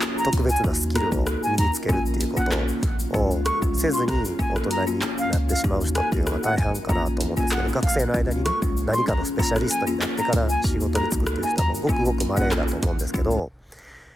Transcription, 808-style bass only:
0.33 0.57 C#2 medium
0.64 1.01 D#2 loud
1.12 1.36 C#2 medium
1.58 1.71 D#2 medium
1.89 2.26 A#1 loud
2.37 2.72 A#1 loud
2.83 3.07 A#1 medium
3.14 3.51 C#2 loud
3.62 3.86 C2 medium
4.08 4.21 C#2 loud
4.39 4.63 A#1 loud
5.33 5.57 C#2 medium
5.64 6.01 D#2 loud
6.12 6.36 C#2 medium
6.58 6.71 D#2 loud
6.89 7.26 A#1 loud
7.37 7.72 A#1 loud
7.83 8.07 A#1 medium
8.14 8.51 C#2 loud
8.62 8.86 C2 medium
9.08 9.21 C#2 loud
9.39 9.63 A#1 loud
10.33 10.57 C#2 loud
10.64 11.01 D#2 loud
11.12 11.36 C#2 medium
11.58 11.71 D#2 loud
11.89 12.26 A#1 loud
12.37 12.72 A#1 medium
12.83 13.07 A#1 medium
13.14 13.40 C#2 loud

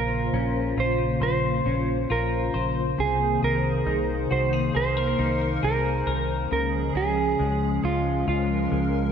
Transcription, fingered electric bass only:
0.00 0.28 A#1 medium
0.33 0.72 A#1 medium
0.77 1.16 A#1 medium
1.21 1.60 A#1 medium
1.65 2.04 A#1 medium
2.10 2.49 A#1 medium
2.54 2.93 A#1 medium
2.98 3.37 C2 medium
3.42 3.81 C2 medium
3.86 4.25 C2 medium
4.31 4.69 C2 medium
4.75 5.13 C2 medium
5.18 5.57 C2 medium
5.63 6.02 C2 medium
6.07 6.46 C2 medium
6.51 6.90 C#2 loud
6.94 7.34 C#2 medium
7.39 7.78 C#2 medium
7.83 8.22 C#2 medium
8.27 8.66 C#2 medium
8.71 9.10 C#2 medium

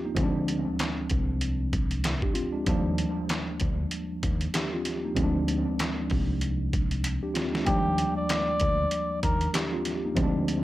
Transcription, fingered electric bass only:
0.17 0.64 D2 loud
1.11 2.19 C2 medium
2.67 3.04 D#2 loud
3.61 3.85 D2 medium
4.23 4.47 D#2 medium
5.17 5.64 D2 loud
6.11 7.19 C2 medium
7.67 8.05 D#2 loud
8.61 8.85 D2 loud
9.23 9.47 D#2 loud
10.17 10.63 D2 loud

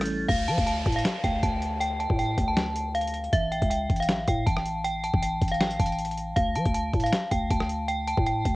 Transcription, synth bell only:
0.00 0.25 A6 medium
0.29 0.43 F5 loud
0.48 0.62 A5 medium
0.67 0.94 A5 medium
0.96 1.22 F5 medium
1.24 1.38 G5 medium
1.43 1.79 A5 medium
1.80 1.95 G5 loud
2.00 2.14 A5 medium
2.19 2.46 G5 loud
2.48 2.92 A5 medium
2.95 3.30 F5 medium
3.33 3.47 E5 loud
3.52 3.66 G5 medium
3.70 3.98 G5 medium
4.00 4.26 F5 medium
4.28 4.42 G5 medium
4.46 4.82 A5 medium
4.84 4.99 G5 loud
5.04 5.18 A5 medium
5.22 5.50 G5 medium
5.52 5.58 F5 medium
5.61 5.75 G5 medium
5.80 6.33 A5 medium
6.36 6.51 F5 loud
6.56 6.70 A5 medium
6.74 7.02 A5 medium
7.04 7.30 F5 medium
7.31 7.46 G5 medium
7.51 7.86 A5 medium
7.88 8.03 G5 loud
8.08 8.22 A5 medium
8.27 8.54 G5 loud

